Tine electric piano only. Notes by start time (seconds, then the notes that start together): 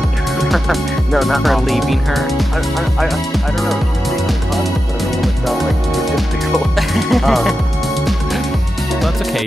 0.04 C#4 F#4
1.69 D3 A3 C#4 F#4
1.91 E3 B3 C#4 G#4
3.57 E3 B3 C#4 G#4
3.80 E3 B3 C#4 F#4
5.46 D#3 A#3 C#4 F#4
5.69 D#3 A#3 C#4 F#4
7.35 D#3 A#3 C#4 F#4
7.59 D3 A3 C#4 F#4
8.90 A#3 E4 F#4 C#5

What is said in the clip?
no, not for awful. leaving her. I, I, I, I, I don't know. She would say something positive, but I don't want to sound like egotistical. um, Well, that's okay.